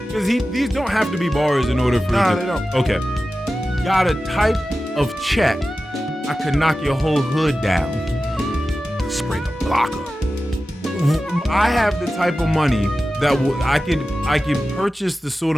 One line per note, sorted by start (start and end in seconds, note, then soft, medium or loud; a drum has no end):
0.00 0.16 G#3 medium
0.00 0.16 C#4 medium
0.00 0.16 D#4 medium
0.00 0.16 F#4 medium
0.00 0.17 B4 medium
0.00 0.65 B4 medium
0.09 0.22 C#2 medium
0.09 hi-hat pedal medium
0.25 muted upright bass stroke soft
0.25 snare soft
0.25 ride medium
0.37 0.77 C#2 medium
0.37 0.77 G#3 medium
0.37 0.77 C#4 medium
0.37 0.78 D#4 medium
0.37 0.78 F#4 medium
0.37 0.78 B4 medium
0.37 kick medium
0.37 ride medium
0.55 ride soft
0.71 kick medium
0.71 hi-hat pedal medium
0.87 1.12 F#2 medium
0.87 ride medium
0.99 1.39 G#3 medium
0.99 1.39 C#4 medium
0.99 1.39 D#4 medium
0.99 1.39 F#4 medium
0.99 1.40 A#4 medium
0.99 1.65 C#5 medium
0.99 snare loud
0.99 ride medium
1.17 ride medium
1.32 kick medium
1.32 snare soft
1.32 hi-hat pedal medium
1.48 ride soft
1.61 1.88 C#2 medium
1.61 2.00 G#3 medium
1.61 2.01 C#4 medium
1.61 2.01 D#4 medium
1.61 2.01 F#4 medium
1.61 2.02 G#4 medium
1.61 1.71 D#5 medium
1.61 kick medium
1.61 ride medium
1.69 1.77 C#5 medium
1.75 2.25 D#5 loud
1.75 ride medium
1.94 2.19 F#2 medium
1.94 hi-hat pedal medium
2.09 kick medium
2.09 snare soft
2.09 ride medium
2.23 2.62 G#3 medium
2.23 2.63 C#4 medium
2.23 2.63 D#4 medium
2.23 2.63 F#4 medium
2.23 2.63 A#4 medium
2.23 2.88 F5 medium
2.23 snare medium
2.23 ride medium
2.40 ride medium
2.56 2.68 G#1 medium
2.56 hi-hat pedal medium
2.71 ride medium
2.85 3.17 B1 loud
2.85 3.24 G#3 medium
2.85 3.24 C#4 medium
2.85 3.24 D#4 medium
2.85 3.24 F#4 medium
2.85 3.24 A#4 medium
2.85 3.48 D#5 loud
2.85 kick medium
2.85 ride medium
3.02 ride medium
3.17 3.41 G#1 medium
3.17 kick medium
3.17 hi-hat pedal medium
3.32 ride medium
3.47 3.60 B1 medium
3.47 3.85 G#3 medium
3.47 3.86 C#4 medium
3.47 3.86 D#4 medium
3.47 3.86 F#4 medium
3.47 3.86 B4 medium
3.47 3.84 F#5 medium
3.47 snare loud
3.47 ride medium
3.63 3.88 B1 medium
3.63 ride medium
3.78 kick medium
3.78 snare soft
3.78 hi-hat pedal medium
3.84 3.98 F5 medium
3.93 4.05 B1 medium
3.93 ride medium
4.02 4.08 F#5 medium
4.07 4.47 A3 medium
4.07 4.47 D4 medium
4.07 4.48 E4 medium
4.07 4.48 F#4 medium
4.07 4.48 B4 medium
4.07 4.99 E5 loud
4.07 muted upright bass stroke soft
4.07 kick loud
4.07 ride medium
4.25 4.42 B1 medium
4.25 ride medium
4.40 4.65 E2 medium
4.40 hi-hat pedal medium
4.55 kick medium
4.55 snare soft
4.55 ride medium
4.70 4.82 D2 medium
4.70 5.08 A3 medium
4.70 5.09 D4 medium
4.70 5.09 E4 medium
4.70 5.09 F#4 medium
4.70 5.09 A4 medium
4.70 snare medium
4.70 ride medium
4.86 ride medium
4.98 5.13 E2 medium
4.98 5.60 D5 loud
5.02 hi-hat pedal medium
5.16 muted upright bass stroke soft
5.16 snare soft
5.16 ride medium
5.31 5.69 E2 medium
5.31 5.70 A3 medium
5.31 5.70 D4 medium
5.31 5.70 E4 medium
5.31 5.70 F#4 medium
5.31 5.71 G#4 medium
5.31 kick medium
5.31 ride medium
5.47 ride medium
5.61 6.55 F#5 loud
5.61 kick medium
5.61 hi-hat pedal medium
5.77 6.02 A2 medium
5.77 ride soft
5.93 6.31 A3 medium
5.93 6.31 D4 medium
5.93 6.32 E4 medium
5.93 6.32 F#4 medium
5.93 6.32 C#5 medium
5.93 snare medium
6.08 mid tom medium
6.23 snare medium
6.23 hi-hat pedal medium
6.40 snare medium
6.53 6.79 E2 medium
6.53 6.92 A3 medium
6.53 6.93 D4 medium
6.53 6.93 E4 medium
6.53 6.93 F#4 medium
6.53 6.94 B4 medium
6.53 7.15 D5 loud
6.53 kick loud
6.53 ride medium
6.69 ride medium
6.84 7.10 A2 medium
6.84 hi-hat pedal medium
7.00 kick medium
7.00 ride medium
7.15 7.54 A3 medium
7.15 7.54 D4 medium
7.15 7.54 E4 medium
7.15 7.55 F#4 medium
7.15 7.55 B4 medium
7.15 7.44 D5 medium
7.15 snare medium
7.15 ride medium
7.32 ride soft
7.46 7.59 B1 medium
7.46 8.34 E5 loud
7.46 hi-hat pedal medium
7.63 snare soft
7.63 ride medium
7.76 8.08 D2 medium
7.76 8.15 A3 medium
7.76 8.15 D4 medium
7.76 8.16 E4 medium
7.76 8.16 F#4 medium
7.76 8.16 B4 medium
7.76 kick medium
7.76 ride medium
7.93 ride medium
8.07 8.33 B1 medium
8.07 kick medium
8.07 hi-hat pedal medium
8.23 ride medium
8.37 8.51 D2 medium
8.37 8.77 A3 medium
8.37 8.77 D4 medium
8.37 8.77 E4 medium
8.37 8.77 F#4 medium
8.37 8.78 G#4 medium
8.37 9.01 D5 medium
8.37 snare loud
8.37 ride medium
8.54 8.79 D2 medium
8.54 ride medium
8.69 kick medium
8.69 snare soft
8.69 hi-hat pedal medium
8.85 8.97 G#2 medium
8.85 ride medium
8.99 9.38 A3 medium
8.99 9.39 D4 medium
8.99 9.39 E4 medium
8.99 9.39 F#4 medium
8.99 9.30 B4 medium
8.99 9.39 D5 medium
8.99 muted upright bass stroke soft
8.99 kick medium
8.99 ride medium
9.15 9.32 B1 medium
9.15 ride medium
9.30 9.55 E2 medium
9.30 10.13 B4 medium
9.30 hi-hat pedal medium
9.45 kick medium
9.45 ride medium
9.60 9.74 D2 medium
9.60 10.00 A3 medium
9.60 10.00 D4 medium
9.60 10.00 E4 medium
9.60 10.00 F#4 medium
9.60 10.01 C#5 medium
9.60 snare loud
9.60 ride medium
9.75 ride medium
9.91 10.05 E2 medium
9.91 hi-hat pedal medium
10.06 muted upright bass stroke soft
10.06 snare soft
10.06 ride medium
10.13 10.50 A4 medium
10.21 10.60 C#2 medium
10.21 10.61 G#3 medium
10.21 10.61 C#4 medium
10.21 10.61 D#4 medium
10.21 10.61 F#4 medium
10.21 10.61 B4 medium
10.21 kick medium
10.21 ride medium
10.37 ride medium
10.52 kick medium
10.52 hi-hat pedal medium
10.68 10.94 F#2 medium
10.68 ride medium
10.82 11.22 G#3 medium
10.82 11.23 C#4 medium
10.82 11.23 D#4 medium
10.82 11.23 F#4 medium
10.82 11.23 B4 medium
10.82 11.11 C#5 medium
10.82 snare loud
10.82 ride medium
10.99 ride medium
11.10 11.20 D#5 medium
11.14 kick medium
11.14 hi-hat pedal medium
11.18 11.29 C#5 medium
11.28 11.37 B4 medium
11.28 ride medium
11.36 11.47 C#5 medium
11.44 11.71 C#2 medium
11.44 11.83 G#3 medium
11.44 11.84 C#4 medium
11.44 11.84 D#4 medium
11.44 11.84 F#4 medium
11.44 11.84 B4 medium
11.44 12.08 D#5 loud
11.44 kick loud
11.44 ride medium
11.61 ride medium
11.76 12.02 F#2 medium
11.76 hi-hat pedal medium
11.91 kick medium
11.91 snare soft
11.91 ride medium
12.05 12.45 G#3 medium
12.05 12.45 C#4 medium
12.05 12.46 D#4 medium
12.05 12.46 F#4 medium
12.05 12.46 B4 medium
12.05 12.72 F5 loud
12.05 snare loud
12.05 ride medium
12.22 ride medium
12.38 12.51 G#1 medium
12.38 hi-hat pedal medium
12.53 ride medium
12.68 12.99 B1 loud
12.68 13.08 G#3 medium
12.68 13.08 C#4 medium
12.68 13.08 D#4 medium
12.68 13.08 F#4 medium
12.68 13.09 B4 medium
12.68 13.34 D#5 loud
12.68 kick medium
12.68 ride medium
12.83 ride soft
12.99 13.24 G#1 medium
12.99 kick medium
12.99 hi-hat pedal medium
13.14 ride medium
13.29 13.44 B1 medium
13.29 13.69 G#3 medium
13.29 13.69 C#4 medium
13.29 13.70 D#4 medium
13.29 13.70 F#4 medium
13.29 13.95 B4 medium
13.29 13.70 C#5 medium
13.29 snare loud
13.29 ride medium
13.45 13.71 B1 medium
13.45 ride medium
13.61 kick medium
13.61 snare soft
13.61 hi-hat pedal medium
13.76 13.90 F2 medium
13.76 ride medium
13.91 14.30 G#3 medium
13.91 14.30 C#4 medium
13.91 14.30 D#4 medium
13.91 14.31 F#4 medium
13.91 14.31 A#4 medium
13.91 14.85 C#5 loud
13.91 muted upright bass stroke soft
13.91 kick loud
13.91 ride medium
14.08 14.26 G#1 medium
14.08 ride medium
14.22 14.49 C#2 medium
14.22 hi-hat pedal medium
14.38 kick medium
14.38 ride medium
14.53 14.67 B1 medium
14.53 14.85 G#3 medium
14.53 14.85 C#4 medium
14.53 14.85 D#4 medium
14.53 14.85 F#4 medium
14.53 14.85 G#4 medium
14.53 snare medium
14.53 ride medium
14.69 ride medium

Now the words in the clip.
Because he these don't have to be bars in order for Nah, the- they don't. Okay. Got a type of check. I could knock your whole hood down. Spray the block up. I have the type of money that will I could I could purchase the sort